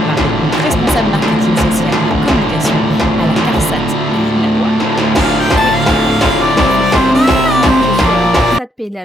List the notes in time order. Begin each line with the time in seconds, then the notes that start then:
Already playing: D2 A2 D3 D4 F4 A4
0.14 D4 F4 A4, kick, snare, floor tom
0.34 A2 D3, floor tom
0.49 D2 A2 D4 F4 A4, snare, floor tom
0.54 D3
0.69 A2 D3, kick, floor tom
0.85 D2 D4 F4 G4, kick, snare, floor tom
0.89 A2 D3
1.05 A2 D3, floor tom
1.21 D2 A2 D4 F4 A4, snare, floor tom
1.26 D3
1.41 floor tom
1.57 D4 F4 C5, kick, snare, floor tom
1.75 A2 D3, floor tom
1.90 D2 D4 F4 A4, snare, floor tom
1.95 A2 D3
2.10 A2 D3, kick, floor tom
2.27 D2 A2 D3 D4 F4 A4, kick, snare, floor tom
2.46 A2 D3, floor tom
2.63 D2 A2 D3 D4 F4 A4, snare, floor tom
2.82 floor tom
2.98 D4 F4 C5, kick, snare, floor tom
3.18 A2 D3, floor tom
3.35 D2 A2 D3 D4 F4 A4, snare, floor tom
3.54 A2 D3, kick, floor tom
3.71 D2 A2 D3 D4 F4 A4
3.90 A2 D3
4.05 D2 D4 F4 A4
4.09 A2 D3
4.43 D4 F4 A4
4.61 A2 D3
4.76 D2 D4 F4 A4
4.80 A2 D3, snare
4.96 A2 D3, snare
5.14 D2 A2 D3 D4 F4 A4, kick, snare, open hi-hat, crash
5.22 F5
5.40 G5
5.50 D2 A2 D3 D4 F4 A4, kick, snare, open hi-hat
5.57 A5
5.67 D2 A2 D3
5.75 F5
5.86 D2 A2 D3 D4 F4 A4, kick, snare, open hi-hat
6.21 D2 A2 D3 D4 F4 A4, kick, snare, open hi-hat
6.38 D2 A2 D3
6.43 D5
6.57 C3 G3 C4 E4 G4 C5, kick, snare, open hi-hat
6.92 C3 G3 C4 E4 G4 C5, kick, snare, open hi-hat
6.96 C5
7.09 C3 G3 C4
7.15 E5
7.27 C3 G3 C4 E4 G4 A4, kick, snare, open hi-hat
7.52 D5
7.60 C3 G3 C4 E4 G4 C5, kick, snare, open hi-hat
7.69 C5
7.81 C3 G3 C4
7.97 A#2 F3 A#3 F4 A#4 D5, kick, snare, open hi-hat
8.04 D5
8.33 A#2 F3 A#3 F4 A#4 D5, kick, snare, open hi-hat
8.39 D5
8.52 A#2 F3 A#3